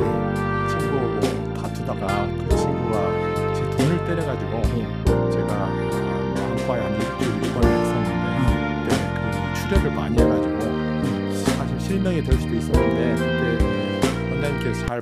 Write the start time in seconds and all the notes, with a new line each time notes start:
Already playing: G1 G2 G3 A#3 D4 F4 G4 F5 A5
0.02 A4
0.36 closed hi-hat
0.80 A1, closed hi-hat
1.22 snare, closed hi-hat
1.64 closed hi-hat
2.08 E1 F4, closed hi-hat
2.45 A#4
2.49 F1 G3 C4 D#4 F4 G#4 A4 D#5 A5, kick, closed hi-hat
2.59 A4
2.93 closed hi-hat
3.36 G1, closed hi-hat
3.78 C4 D#4 A4, snare, closed hi-hat
4.21 closed hi-hat
4.64 A1, kick, closed hi-hat
5.05 A#1 A#2 G3 C4 D4 G4 A#4 C5 D5 A#5, kick, closed hi-hat
5.49 closed hi-hat
5.92 C2, closed hi-hat
6.35 F4 G4 C5, snare
6.57 snare
7.00 snare
7.19 A1, snare
7.43 snare
7.60 A#1 A#2 A#3 D4 F4 A4 D5 F5, kick, crash
8.05 D4 F4 A#4, closed hi-hat
8.48 D2, kick, closed hi-hat
8.89 F1 D4 F4 A#4, snare, clap, closed hi-hat
9.32 closed hi-hat
9.75 D2, kick, closed hi-hat
10.17 D#2 D#3 A#3 C4 D#4 G4 A#4 C5 D#5 G5 C6, kick, closed hi-hat
10.61 closed hi-hat
11.03 G2, snare, closed hi-hat
11.46 A#1, snare, clap, closed hi-hat
11.89 closed hi-hat
12.32 D#2, kick, closed hi-hat
12.73 E2 E3 A#3 E4 G4 A#4 C5 E5, kick, closed hi-hat
13.17 C5, closed hi-hat
13.60 G2 C5, kick, closed hi-hat
14.02 A#1 G4 A#4, snare, clap, closed hi-hat
14.45 closed hi-hat